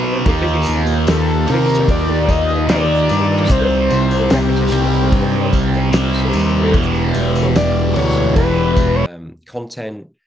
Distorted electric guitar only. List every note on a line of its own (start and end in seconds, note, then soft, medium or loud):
0.00 0.23 B2 medium
0.00 0.24 F#3 medium
0.00 0.25 B3 medium
0.27 1.46 D#3 medium
0.27 1.46 A#3 medium
0.27 1.47 D#4 loud
1.47 2.67 D#3 medium
1.47 2.68 A#3 medium
1.47 2.67 D#4 medium
2.68 3.47 D#3 medium
2.68 3.48 A#3 medium
2.72 3.49 D#4 medium
3.48 4.68 C3 medium
3.48 4.71 G3 medium
3.48 4.68 C4 loud
4.70 5.90 C3 medium
4.70 5.91 G3 medium
4.70 5.90 C4 medium
5.91 6.71 C3 medium
5.91 6.72 G3 medium
5.95 6.73 C4 medium
6.73 7.93 E2 loud
6.73 7.94 B2 loud
6.73 7.92 E3 loud
7.93 9.06 B2 medium
7.93 9.06 E3 medium
7.98 9.06 E2 medium